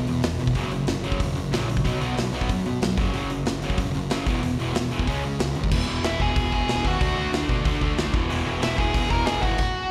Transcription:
0.07 E2 B2, open hi-hat
0.23 E1 E2 B2, snare, open hi-hat
0.39 E1 E2 B2, open hi-hat
0.47 kick
0.55 F#1 F#2 C#3 F#3, kick, open hi-hat
0.72 F#2 C#3, open hi-hat
0.87 F#1 F#2 C#3, snare, open hi-hat
1.03 F#1 F#2 C#3 F#3, open hi-hat
1.12 kick
1.20 E1 F#2 C#3, kick, open hi-hat
1.36 F#1 F#2 C#3, open hi-hat
1.51 A#1 F#2 C#3 F#3, snare, open hi-hat
1.69 F#2 C#3, open hi-hat
1.77 kick
1.84 B1 B2 F#3 B3, kick, open hi-hat
2.01 B1 B2 F#3 B3, open hi-hat
2.16 B1 B2 F#3, snare, open hi-hat
2.32 B1 B2 F#3 B3, open hi-hat
2.41 kick
2.49 F#2 B2 F#3, kick, open hi-hat
2.64 B2 F#3, open hi-hat
2.81 B1 B2 F#3, snare, open hi-hat
2.97 F#1 F#2 C#3 F#3, kick, open hi-hat
3.14 F#1 F#2 C#3 F#3, open hi-hat
3.30 F#2 C#3, open hi-hat
3.46 F#1 F#2 C#3, snare, open hi-hat
3.61 F#1 F#2 C#3 F#3, open hi-hat
3.70 kick
3.78 E1 F#2 C#3, kick, open hi-hat
3.94 F#1 F#2 C#3, open hi-hat
4.10 F#1 F#2 C#3 F#3, snare, open hi-hat
4.27 E1 E2 B2 E3, kick, open hi-hat
4.42 E1 E2 B2, open hi-hat
4.58 E1 E2 B2 E3, open hi-hat
4.75 E1 E2 B2, snare, open hi-hat
4.91 E1 E2 B2 E3, open hi-hat
4.99 kick
5.07 C#2 C#3 G#3 C#4, kick, open hi-hat
5.24 C#3 G#3, open hi-hat
5.39 C#2 C#3 G#3, snare, open hi-hat
5.55 D#2 C#3 G#3, open hi-hat
5.64 kick
5.71 E1 E2 B2 E3, kick, crash
5.87 E1 E2 B2 E3
6.03 E1 E2 B2 E3 E4 E5, snare, open hi-hat
6.19 E1 E2 B2 E3 G#4 G#5, kick
6.36 E1 E2 B2 E3, kick, open hi-hat
6.51 E1 E2 B2 E3 G#4 G#5, kick
6.67 E1 E2 B2 E3, snare, open hi-hat
6.84 D#2 E2 B2 E3 F#4 F#5, kick
7.00 D2 D3 A3 D4, kick, open hi-hat
7.16 D2 D3 A3 D4
7.32 D2 D3 A3 D4, snare, open hi-hat
7.49 B2 D3 A3 D4, kick
7.65 D2 D3 A3 D4, kick, open hi-hat
7.81 D2 D3 A3 D4, kick
7.98 D2 D3 A3 D4, snare, open hi-hat
8.13 E1 E2 B2 E3, kick
8.29 E1 E2 B2 E3 G#3 B3 E4, open hi-hat
8.45 E1 E2 B2 E3
8.61 E1 E2 B2 E3 E4 E5, snare, open hi-hat
8.76 E1 E2 B2 E3 G#4 G#5, kick
8.93 E1 E2 B2 E3, kick, open hi-hat
9.09 E1 E2 B2 E3 A#4 A#5, kick
9.25 E1 E2 B2 E3 G#4 G#5, snare, open hi-hat
9.42 G#1 E2 B2 E3 F#4 F#5, kick
9.58 kick, crash

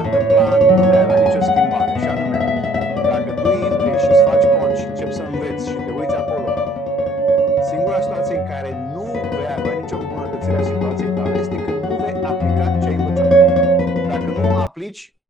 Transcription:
0.04 A2
0.13 C#5
0.20 C#5
0.30 C#5
0.39 A3
0.47 C#5
0.52 C#5
0.61 C#5
0.69 F#3
0.77 C#5
0.83 C#5
0.93 C#5
1.01 G#3
1.10 G#5
1.17 G#5
1.26 G#5
1.34 F#3
1.41 F#5
1.48 F#5
1.56 F#5
1.63 A3
1.71 F#5
1.80 F#5
1.88 F#5
1.95 B2
2.03 E5
2.09 E5
2.17 E5
2.25 G#3
2.34 E5
2.40 E5
2.47 E5
2.56 B3
2.64 E5
2.74 E5
2.81 E5
2.89 C#4
2.96 D5
3.04 D5
3.13 D5
3.21 B3
3.29 D5
3.37 D5
3.45 D5
3.54 G#3
3.62 D5
3.71 D5
3.80 D5
3.86 C#3
3.93 C#5
4.03 C#5
4.11 C#5
4.18 G#3
4.27 C#5
4.33 C#5
4.44 C#5
4.52 C#4
4.62 G#4
4.70 G#4
4.79 G#4
4.89 D4
4.99 G#4
5.06 G#4
5.16 G#4
5.26 D3
5.34 B4
5.42 B4
5.50 B4
5.58 B3
5.67 B4
5.79 B4
5.88 B4
5.98 C#3
6.09 D5
6.18 D5
6.28 D5
6.38 A3
6.47 D5
6.57 D5
6.66 D5
6.76 C#4
6.86 C#5
6.98 C#5
7.06 C#5
7.17 D4
7.28 C#5
7.38 C#5
7.47 C#5
7.57 C#3
7.67 C#5
7.78 C#5
7.87 C#5
7.97 G#3
8.07 C#5
8.15 C#5
8.27 C#5
8.35 F#2
8.71 C#3
9.06 C#3
9.15 B4
9.24 B4
9.32 B4
9.42 C#3
9.49 B4
9.58 B4
9.65 B4
9.83 A4
9.93 A4
10.01 A4
10.10 C#3
10.17 A4
10.25 A4
10.33 A4
10.41 F#2
10.50 G#4
10.59 G#4
10.66 G#4
10.74 F#3
10.81 G#4
10.91 G#4
10.99 G#4
11.07 F#3
11.17 G#4
11.26 G#4
11.35 G#4
11.43 F#3
11.51 G#4
11.58 G#4
11.68 G#4
11.83 F#4
11.90 F#4
11.99 F#4
12.07 F#3
12.15 F#4
12.22 F#4
12.29 F#4
12.40 F2
12.49 F#4
12.56 F#4
12.66 F#4
12.74 F3
12.82 F#4
12.90 F#4
12.99 F#4
13.08 F3
13.16 C#5
13.24 C#5
13.31 C#5
13.40 F3
13.48 C#5
13.56 C#5
13.63 C#5
13.79 B4
13.87 B4
13.96 B4
14.04 F3
14.13 B4
14.21 B4
14.28 B4
14.36 F#2
14.44 A4
14.50 A4
14.58 A4

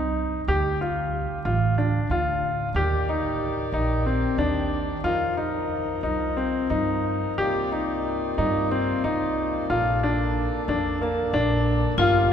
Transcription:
Already playing: C2 D#4
0.48 D2 G4
0.81 F4
1.45 A1 F4
1.78 D4
2.10 D2 F4
2.74 D#2 D#3 G4 D5
3.09 D#4
3.72 A#1 D#4
4.06 C4
4.38 D#2 D4
5.04 F2 F3 D#4 F4 A#4
5.37 D#4
6.03 C2 D#4
6.37 C4
6.70 G2 D#4
7.38 C2 C3 A#3 D#4 F4 G4 D5
7.72 D#4
8.38 G2 D#4
8.71 C4
9.04 C2 D#4
9.70 A#1 A#3 F4 A4
10.03 D4
10.68 F2 D4
11.02 A#3
11.33 A#1 D4
11.98 G1 G3 F4

